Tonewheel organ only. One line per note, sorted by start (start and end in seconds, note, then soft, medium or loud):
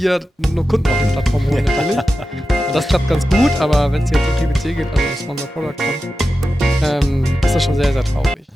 0.68 0.77 F2 medium
0.68 0.77 C3 medium
0.85 0.98 G#3 medium
0.85 0.98 C4 medium
0.85 0.98 F4 medium
1.09 1.18 F2 medium
1.09 1.18 C3 medium
1.50 1.59 F2 medium
1.50 1.59 C3 medium
1.67 1.79 G#3 medium
1.67 1.80 C4 medium
1.67 1.80 F4 medium
1.92 2.00 F2 medium
1.92 2.00 C3 medium
2.32 2.41 F2 medium
2.32 2.41 C3 medium
2.50 2.62 G#3 medium
2.50 2.62 C4 medium
2.50 2.62 F4 medium
2.73 2.82 F2 medium
2.73 2.82 C3 medium
3.15 3.24 F2 medium
3.15 3.24 C3 medium
3.32 3.44 G#3 medium
3.32 3.44 C4 medium
3.32 3.44 F4 medium
3.56 3.65 F2 medium
3.56 3.65 C3 medium
3.97 4.06 A#2 medium
3.97 4.06 F3 medium
4.14 4.26 A#3 medium
4.14 4.26 C#4 medium
4.14 4.27 F4 medium
4.38 4.47 A#2 medium
4.38 4.47 F3 medium
4.79 4.88 A#2 medium
4.79 4.88 F3 medium
4.96 5.08 A#3 medium
4.96 5.09 C#4 medium
4.96 5.09 F4 medium
5.20 5.29 A#2 medium
5.20 5.29 F3 medium
5.62 5.70 A#2 medium
5.62 5.70 F3 medium
5.79 5.91 A#3 medium
5.79 5.91 C#4 medium
5.79 5.91 F4 medium
6.03 6.11 A#2 medium
6.03 6.11 F3 medium
6.44 6.53 A#2 medium
6.44 6.53 F3 medium
6.61 6.73 A#3 medium
6.61 6.73 C#4 medium
6.61 6.73 F4 medium
6.85 6.94 A#2 medium
6.85 6.94 F3 medium
7.26 7.35 F2 medium
7.26 7.35 C3 medium
7.43 7.55 G#3 medium
7.43 7.55 C4 medium
7.43 7.55 F4 medium
7.67 7.76 F2 medium
7.67 7.76 C3 medium
8.08 8.17 F2 medium
8.08 8.17 C3 medium
8.25 8.34 G#3 medium
8.25 8.34 C4 medium
8.25 8.34 F4 medium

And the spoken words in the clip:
wir nur Kunden auf die Plattform holen natürlich. Und das klappt ganz gut, aber wenn es jetzt um PPC geht, also um Sponsor Products, ja. ähm, ist das schon sehr, sehr traurig.